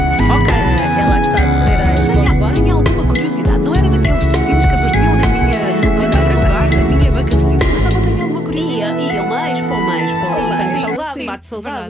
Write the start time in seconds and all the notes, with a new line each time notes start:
Already playing: C#2 C#3 E3 B3 D#4 E4 G#4 F#5
0.06 shaker
0.18 G#1 B3 D#4 E4 G#4 B5, closed hi-hat
0.36 shaker
0.48 A5, kick, snare, claves, shaker
0.65 B1, shaker
0.78 G#5, closed hi-hat
0.95 shaker
1.07 B3 D#4 E4 G#4, kick, shaker
1.25 shaker
1.37 C#2 F#5, closed hi-hat, claves
1.54 shaker
1.67 kick, shaker
1.84 C#2, shaker
1.96 B3 D#4 E4 G#4, closed hi-hat
2.14 C#2, shaker
2.26 kick, claves, shaker
2.43 shaker
2.55 G#1 B3 D#4 E4 G#4, closed hi-hat
2.73 shaker
2.86 kick, snare, shaker
3.03 B1, shaker
3.15 closed hi-hat, claves
3.32 shaker
3.43 E3 A3 C#4 E4 F#4 G#4, kick, shaker
3.62 shaker
3.75 C#2, closed hi-hat
3.92 shaker
4.05 E5, kick, claves, shaker
4.22 C#2, shaker
4.34 A3 C#4 E4 G#4 F#5, snare, closed hi-hat
4.51 C#2, shaker
4.64 kick, shaker
4.81 shaker
4.93 G#1 A3 C#4 E4 G#4 G#5, closed hi-hat, claves
5.11 shaker
5.23 F#5, kick, snare, shaker
5.40 B1, shaker
5.53 E5, closed hi-hat
5.70 shaker
5.82 A3 C#4 E4 G#4, kick, claves, shaker
6.00 shaker
6.12 C#2, closed hi-hat
6.30 shaker
6.42 kick, shaker
6.59 C#2, shaker
6.71 A3 C#4 E4 G#4, closed hi-hat, claves
6.89 C#2, shaker
7.02 kick, shaker
7.19 shaker
7.31 C#2 A3 C#4 E4 G#4, closed hi-hat
7.48 shaker
7.61 kick, snare, claves, shaker
7.78 G#1, shaker
7.91 closed hi-hat
8.08 shaker
8.19 B2 E3 A3 B3 C#4 E4 F#4 A4, claves, shaker
8.38 shaker
8.67 shaker
8.80 E5, shaker
8.97 shaker
9.10 F#5, claves
9.27 shaker
9.39 shaker
9.56 shaker
9.69 B5
9.86 shaker
9.98 A5, claves, shaker
10.16 shaker
10.29 G#5
10.45 shaker
10.58 C#4, shaker
10.75 shaker
10.87 F#5, claves